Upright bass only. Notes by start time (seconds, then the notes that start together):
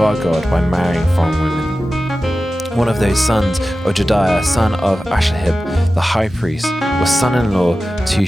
Already playing: F1
0.32 muted upright bass stroke
0.44 C2
1.03 F2
1.33 D#2
1.63 C2
1.93 C3
2.21 F2
2.80 C2
3.27 F#2
3.39 F2
3.98 C2
4.45 E2
4.56 F2
5.04 E2
5.16 D#2
5.45 D#2
5.75 F2
6.33 A#2
6.91 F2
7.21 E2
7.51 F#2
8.10 F2